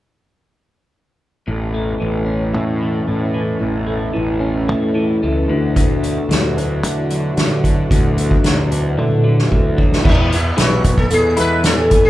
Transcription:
1.48 picked electric bass A1, harmonium E2 B2, clean electric guitar A2, string machine C#4 E4 A4
1.74 clean electric guitar A3
2.00 picked electric bass A1, clean electric guitar E3
2.26 clean electric guitar C#4
2.54 picked electric bass A2, clean electric guitar A3
2.81 clean electric guitar E3
3.08 picked electric bass A2, clean electric guitar A3
3.34 clean electric guitar E3
3.60 picked electric bass A1, clean electric guitar A2
3.87 clean electric guitar A3
4.14 picked electric bass A1, clean electric guitar E3
4.40 clean electric guitar C#4
4.68 picked electric bass A2, clean electric guitar A3
4.95 clean electric guitar E3
5.23 picked electric bass C#2, clean electric guitar A3
5.47 picked electric bass D2, clean electric guitar D3, string machine D4 F#4
5.76 clean electric guitar D3, kick, closed hi-hat
6.03 clean electric guitar A3, closed hi-hat
6.29 picked electric bass D2, clean electric guitar F#3, snare, closed hi-hat
6.57 clean electric guitar D4, closed hi-hat
6.83 picked electric bass D3, clean electric guitar A3, closed hi-hat
7.10 clean electric guitar F#3, closed hi-hat
7.37 picked electric bass D3, clean electric guitar A3, snare, closed hi-hat
7.64 clean electric guitar F#3, kick, closed hi-hat
7.91 picked electric bass D2, clean electric guitar D3, kick, closed hi-hat
8.17 clean electric guitar A3, closed hi-hat
8.31 kick
8.44 picked electric bass D2, clean electric guitar F#3, snare, closed hi-hat
8.72 clean electric guitar D4, closed hi-hat
8.98 picked electric bass D3, clean electric guitar A3, high tom
9.11 high tom
9.24 clean electric guitar F#3
9.38 snare
9.52 picked electric bass D2, clean electric guitar A3, kick
9.78 clean electric guitar F#3, kick
9.92 snare
10.05 picked electric bass E2, harmonium E2 B2, clean electric guitar E3 G#3 B3 E4, string machine B4 E5 G#5, kick, crash
10.09 sitar D4
10.32 sitar E4, muted clean electric guitar stroke, closed hi-hat
10.57 picked electric bass B1, clean electric guitar E3 G#3 B3 E4, snare, closed hi-hat, tambourine
10.61 sitar F#4
10.84 muted clean electric guitar stroke, kick, closed hi-hat
10.98 sitar A4, kick
11.10 picked electric bass E2, sitar G#4, muted clean electric guitar stroke, closed hi-hat
11.37 picked electric bass E2, clean electric guitar E3 G#3 B3 E4, sitar B4, closed hi-hat
11.64 sitar A4, muted clean electric guitar stroke, snare, closed hi-hat, tambourine
11.90 muted clean electric guitar stroke, kick, closed hi-hat
12.05 sitar G#4

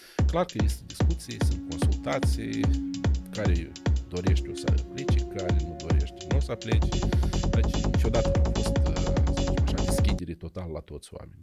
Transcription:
0.19 synth drone F#3 C#4, kick, closed hi-hat
0.29 closed hi-hat
0.49 closed hi-hat
0.59 kick, closed hi-hat
0.70 closed hi-hat
0.90 closed hi-hat
1.00 kick, closed hi-hat
1.11 closed hi-hat
1.31 closed hi-hat
1.41 kick, closed hi-hat
1.51 closed hi-hat
1.72 closed hi-hat
1.82 kick, closed hi-hat
1.92 closed hi-hat
2.13 closed hi-hat
2.23 kick, closed hi-hat
2.33 closed hi-hat
2.53 closed hi-hat
2.64 kick, closed hi-hat
2.74 closed hi-hat
2.94 closed hi-hat
3.04 kick, closed hi-hat
3.15 closed hi-hat
3.35 closed hi-hat
3.45 synth drone F4, kick, closed hi-hat
3.55 closed hi-hat
3.76 closed hi-hat
3.86 kick, closed hi-hat
3.96 closed hi-hat
4.17 closed hi-hat
4.27 kick, closed hi-hat
4.37 closed hi-hat
4.57 closed hi-hat
4.68 kick, closed hi-hat
4.78 closed hi-hat
4.98 closed hi-hat
5.08 kick, closed hi-hat
5.19 closed hi-hat
5.39 closed hi-hat
5.49 kick, closed hi-hat
5.60 closed hi-hat
5.80 closed hi-hat
5.90 kick, closed hi-hat
6.00 closed hi-hat
6.21 closed hi-hat
6.31 kick, closed hi-hat
6.41 closed hi-hat
6.62 closed hi-hat
6.72 synth drone C#4, kick, closed hi-hat
6.82 analog synth bass F#1, closed hi-hat
6.92 analog synth bass F#1, open hi-hat
7.02 analog synth bass G#1, closed hi-hat
7.13 kick, closed hi-hat
7.23 analog synth bass F#1, closed hi-hat
7.33 analog synth bass F#1, open hi-hat
7.43 analog synth bass F#1, closed hi-hat
7.53 kick, closed hi-hat
7.64 analog synth bass G#1, closed hi-hat
7.74 analog synth bass G#1, open hi-hat
7.84 analog synth bass G#1, closed hi-hat
7.94 kick, closed hi-hat
8.04 analog synth bass F#1, closed hi-hat
8.15 analog synth bass F#1, open hi-hat
8.25 analog synth bass F#1, closed hi-hat
8.35 kick, closed hi-hat
8.45 analog synth bass A1, closed hi-hat
8.55 analog synth bass A1, open hi-hat
8.66 analog synth bass A1, closed hi-hat
8.76 kick, closed hi-hat
8.86 analog synth bass F#1, closed hi-hat
8.96 analog synth bass F#1, open hi-hat
9.06 analog synth bass F#1, closed hi-hat
9.17 kick, closed hi-hat
9.27 analog synth bass F#1, closed hi-hat
9.37 analog synth bass F#1, open hi-hat
9.47 analog synth bass F#1, closed hi-hat
9.57 kick, closed hi-hat
9.68 analog synth bass G#1, closed hi-hat
9.78 analog synth bass G#1, open hi-hat
9.88 analog synth bass G#1, closed hi-hat
9.98 kick, closed hi-hat
10.08 analog synth bass F#1, closed hi-hat

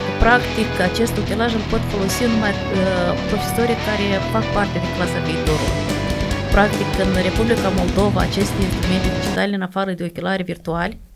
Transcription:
Already playing: lead electric guitar B4
0.00 distorted electric guitar G2 D3 G3 B3 D4 G4, picked electric bass G2, lead electric guitar G4
0.21 distorted electric guitar G2 D3
0.31 distorted electric guitar G2 D3
0.40 picked electric bass E1, distorted electric guitar E2 B2 E3 G#3 B3 E4, lead electric guitar G#4 B4
0.62 picked electric bass E1, distorted electric guitar E2 B2
0.72 distorted electric guitar E2 B2
0.83 picked electric bass E1, distorted electric guitar E2 B2
1.05 picked electric bass E1, distorted electric guitar E2 B2
1.17 distorted electric guitar E2 B2
1.26 picked electric bass E1, distorted electric guitar E2 B2
1.46 picked electric bass E1, distorted electric guitar E2 B2 E3 G#3 B3 E4
1.58 distorted electric guitar E2 B2
1.68 distorted electric guitar E2 B2 E3 G#3 B3 E4, picked electric bass E2
1.90 distorted electric guitar E2 B2
2.00 distorted electric guitar E2 B2
2.09 picked electric bass D1, distorted electric guitar B1 F#2 B2 F#3 D4, lead electric guitar F#4 C#5
2.31 picked electric bass D1, distorted electric guitar B1 F#2
2.43 distorted electric guitar B1 F#2
2.52 picked electric bass D1, distorted electric guitar B1 F#2
2.73 picked electric bass D1, distorted electric guitar B1 F#2, lead electric guitar B4 D5
2.85 distorted electric guitar B1 F#2
2.95 picked electric bass D1, distorted electric guitar B1 F#2
3.15 picked electric bass D1, distorted electric guitar B1 F#2 B2 F#3 D4
3.27 distorted electric guitar B1 F#2
3.36 picked electric bass D1, distorted electric guitar B1 F#2 B2 F#3 D4, lead electric guitar D5 F#5
3.59 distorted electric guitar B1 F#2
3.70 distorted electric guitar B1 F#2
3.78 picked electric bass E1, distorted electric guitar E2 B2 E3 G3 B3 E4, lead electric guitar B4 E5
3.99 picked electric bass E1, distorted electric guitar E2 B2
4.11 distorted electric guitar E2 B2
4.20 picked electric bass E1, distorted electric guitar E2 B2
4.41 picked electric bass E1, distorted electric guitar E2 B2, lead electric guitar B4 D5
4.54 distorted electric guitar E2 B2
4.62 picked electric bass E1, distorted electric guitar E2 B2, lead electric guitar B4 E5
4.83 picked electric bass E1, distorted electric guitar E2 B2 E3 G3 B3 E4
4.95 distorted electric guitar E2 B2
5.03 distorted electric guitar E2 B2 E3 G3 B3 E4, picked electric bass E2, lead electric guitar G4 B4
5.26 distorted electric guitar E2 B2
5.36 distorted electric guitar E2 B2
5.45 picked electric bass G1, distorted electric guitar G2 D3 G3 B3 D4 G4, lead electric guitar B4 E5, kick, crash
5.67 picked electric bass G1, distorted electric guitar G2 D3, kick, ride
5.78 distorted electric guitar G2 D3
5.88 picked electric bass G1, distorted electric guitar G2 D3, lead electric guitar B4 D5, snare, ride
6.08 picked electric bass G1, distorted electric guitar G2 D3, kick, ride
6.18 distorted electric guitar G2 D3, kick
6.28 picked electric bass G1, distorted electric guitar G2 D3, lead electric guitar G4 C#5, kick, ride
6.49 picked electric bass G1, distorted electric guitar G2 D3 G3 B3 D4 G4, kick, ride
6.53 distorted electric guitar G2
6.60 distorted electric guitar G2 D3
6.70 picked electric bass G2, distorted electric guitar G2 D3 G3 B3, lead electric guitar B4, ride
6.74 distorted electric guitar D4 G4, lead electric guitar G4, snare
6.93 distorted electric guitar G2 D3, kick, ride
7.03 distorted electric guitar G2 D3, kick
7.13 picked electric bass E1, distorted electric guitar E2 B2 E3 G#3 B3 E4, lead electric guitar G#4 B4, kick, ride
7.36 picked electric bass E1, distorted electric guitar E2 B2, kick, ride
7.46 distorted electric guitar E2 B2
7.55 picked electric bass E1, distorted electric guitar E2 B2, snare, ride
7.77 picked electric bass E1, distorted electric guitar E2 B2, kick, ride
7.88 distorted electric guitar E2 B2, kick
7.98 picked electric bass E1, distorted electric guitar E2 B2, kick, ride
8.19 picked electric bass E1, distorted electric guitar E2 B2 E3 G#3 B3 E4, kick, ride
8.31 distorted electric guitar E2 B2
8.39 picked electric bass C#1, distorted electric guitar E2 B2 E3 G#3 B3 E4, snare, ride
8.62 distorted electric guitar E2 B2, kick, ride
8.72 distorted electric guitar E2 B2, kick
8.80 picked electric bass D1, distorted electric guitar B1 F#2 B2 F#3 D4, kick, ride
8.85 lead electric guitar F#4 C#5
9.03 picked electric bass D1, distorted electric guitar B1 F#2, kick, ride
9.15 distorted electric guitar B1 F#2
9.25 picked electric bass D1, distorted electric guitar B1 F#2, snare, ride

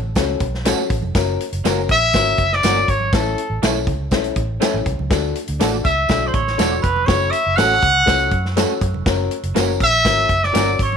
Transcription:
Already playing: fingered electric bass A1
0.16 fingered electric bass C#2, upright piano C#4 F#4 A4, kick, snare, closed hi-hat, tambourine, muted conga
0.40 fingered electric bass B1, kick, closed hi-hat, muted conga
0.54 snare
0.65 clean electric guitar A3 C#4 F#4 A4, upright piano C#4 F#4 A4, snare, closed hi-hat, tambourine, high conga
0.90 fingered electric bass A1, kick, closed hi-hat
1.02 fingered electric bass F1, high conga
1.15 fingered electric bass F#1, upright piano C#4 F#4 A#4, kick, snare, closed hi-hat, tambourine
1.40 closed hi-hat
1.52 fingered electric bass F#1, closed hi-hat
1.64 fingered electric bass F#1, clean electric guitar A#3 C#4 F#4 A#4, upright piano C#4 F#4 A#4, snare, closed hi-hat, tambourine, high conga
1.89 fingered electric bass A#1, trumpet E5, kick, closed hi-hat
2.13 fingered electric bass G#1, upright piano C#4 F#4 A#4, kick, snare, closed hi-hat, tambourine, muted conga, low conga
2.38 fingered electric bass F#1, kick, closed hi-hat, muted conga, low conga
2.52 trumpet D5, snare
2.63 fingered electric bass G1, clean electric guitar A#3 C#4 F#4 A#4, upright piano C#4 F#4 A#4, snare, closed hi-hat, tambourine, high conga
2.88 fingered electric bass G#1, trumpet C#5, kick, closed hi-hat
3.00 high conga
3.13 fingered electric bass A1, upright piano C#4 E4 A4, trumpet A4, kick, snare, closed hi-hat, tambourine
3.38 closed hi-hat
3.50 fingered electric bass A1
3.62 fingered electric bass B1, clean electric guitar A3 C#4 E4 A4, upright piano C#4 E4 A4, snare, closed hi-hat, tambourine, high conga
3.87 fingered electric bass C#2, kick, closed hi-hat, low conga
4.11 fingered electric bass B1, upright piano C#4 E4 A4, kick, snare, closed hi-hat, tambourine, muted conga
4.24 closed hi-hat
4.36 fingered electric bass A1, kick, closed hi-hat, muted conga
4.60 clean electric guitar A3 C#4 E4 A4, upright piano C#4 E4 A4, snare, closed hi-hat, tambourine, high conga
4.74 fingered electric bass A1, high conga
4.86 fingered electric bass C2, kick, closed hi-hat
4.99 fingered electric bass C#2, high conga
5.10 fingered electric bass D2, upright piano D4 F#4 A4, kick, snare, closed hi-hat, tambourine
5.35 closed hi-hat
5.47 fingered electric bass D2, closed hi-hat
5.59 fingered electric bass A1, clean electric guitar A3 D4 F#4 A4, upright piano D4 F#4 A4, snare, closed hi-hat, tambourine, high conga
5.85 fingered electric bass C#2, trumpet E5, glockenspiel E6, kick, closed hi-hat
6.09 fingered electric bass B1, upright piano D4 F#4 A4, kick, snare, closed hi-hat, tambourine, muted conga, low conga
6.27 trumpet C5, glockenspiel C6
6.33 fingered electric bass A1, trumpet C#5, glockenspiel C#6, kick, closed hi-hat, muted conga, low conga
6.47 snare
6.57 fingered electric bass E1, clean electric guitar A3 D4 F#4 A4, upright piano D4 F#4 A4, snare, closed hi-hat, tambourine, high conga
6.82 fingered electric bass F1, trumpet B4, glockenspiel B5, kick, closed hi-hat
6.96 high conga
7.06 fingered electric bass F#1, upright piano C#4 F#4 A4, trumpet C#5, glockenspiel C#6, kick, snare, closed hi-hat, tambourine, muted conga
7.30 trumpet E5, glockenspiel E6, closed hi-hat
7.46 fingered electric bass F#1
7.56 fingered electric bass A1, clean electric guitar A3 C#4 F#4 A4, upright piano C#4 F#4 A4, trumpet F#5, glockenspiel F#6, snare, closed hi-hat, tambourine, high conga
7.82 fingered electric bass C#2, kick, closed hi-hat, low conga
8.06 fingered electric bass C#2, upright piano C#4 F#4 A4, kick, snare, closed hi-hat, tambourine, muted conga
8.19 closed hi-hat
8.31 fingered electric bass F#2, kick, closed hi-hat, muted conga
8.45 snare
8.56 clean electric guitar A3 C#4 F#4 A4, upright piano C#4 F#4 A4, snare, closed hi-hat, tambourine, high conga
8.81 fingered electric bass F#2, kick, closed hi-hat
8.94 fingered electric bass F1, high conga
9.06 fingered electric bass F#1, upright piano C#4 F#4 A#4, kick, snare, closed hi-hat, tambourine
9.31 closed hi-hat
9.43 fingered electric bass F#1, closed hi-hat
9.55 fingered electric bass F#1, clean electric guitar A#3 C#4 F#4 A#4, upright piano C#4 F#4 A#4, snare, closed hi-hat, tambourine, high conga
9.80 fingered electric bass A#1, trumpet E5, glockenspiel E6, kick, closed hi-hat
10.04 fingered electric bass G#1, upright piano C#4 F#4 A#4, kick, snare, closed hi-hat, tambourine, muted conga, low conga
10.29 fingered electric bass F#1, kick, closed hi-hat, muted conga, low conga
10.44 trumpet D5, glockenspiel D6, snare
10.53 fingered electric bass G1, clean electric guitar A#3 C#4 F#4 A#4, upright piano C#4 F#4 A#4, snare, closed hi-hat, tambourine, high conga
10.79 fingered electric bass G#1, trumpet C#5, glockenspiel C#6, kick, closed hi-hat
10.92 high conga

